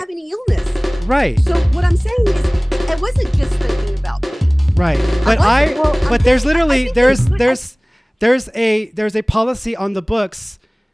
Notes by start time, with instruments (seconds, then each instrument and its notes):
0.48 808-style bass E1, kick, closed hi-hat
0.58 snare
0.66 snare, closed hi-hat
0.75 snare
0.84 snare, closed hi-hat
0.93 snare
1.02 closed hi-hat
1.11 closed hi-hat
1.19 closed hi-hat
1.37 808-style bass B1, kick, closed hi-hat
1.47 snare
1.55 snare, closed hi-hat
1.65 kick
1.73 open hi-hat
1.82 kick
1.91 kick, closed hi-hat
2.00 closed hi-hat
2.09 closed hi-hat
2.18 808-style bass G1
2.26 snare, closed hi-hat
2.36 snare
2.44 808-style bass E1, snare, closed hi-hat
2.54 808-style bass E1, snare
2.62 closed hi-hat
2.72 snare, closed hi-hat
2.80 snare, closed hi-hat
2.89 snare
2.98 closed hi-hat
3.16 kick, closed hi-hat
3.25 snare
3.34 808-style bass F#1, kick, closed hi-hat
3.43 snare
3.51 snare, closed hi-hat
3.61 snare
3.69 snare, closed hi-hat
3.79 snare
3.87 closed hi-hat
3.97 closed hi-hat
4.05 closed hi-hat
4.23 snare, closed hi-hat
4.33 snare
4.41 808-style bass C#2, closed hi-hat
4.50 closed hi-hat
4.59 open hi-hat
4.68 kick
4.77 808-style bass A1, kick, closed hi-hat
4.86 closed hi-hat
4.95 snare, closed hi-hat
5.00 snare, closed hi-hat
5.04 snare, closed hi-hat
5.09 snare, closed hi-hat
5.13 snare, closed hi-hat
5.22 snare
5.31 closed hi-hat
5.40 808-style bass A1, kick
5.48 closed hi-hat
5.66 snare, closed hi-hat
5.76 snare
5.84 808-style bass E1, snare, closed hi-hat
5.94 snare, closed hi-hat
6.02 808-style bass E1, snare, closed hi-hat
6.12 closed hi-hat
6.20 808-style bass E1, kick, crash
7.09 mid tom
7.19 floor tom
7.27 kick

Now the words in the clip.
have any illness. Right. So what I'm saying is I wasn't just thinking about me. Right. But I, I well, but there's literally there's there's there's a there's a policy on the books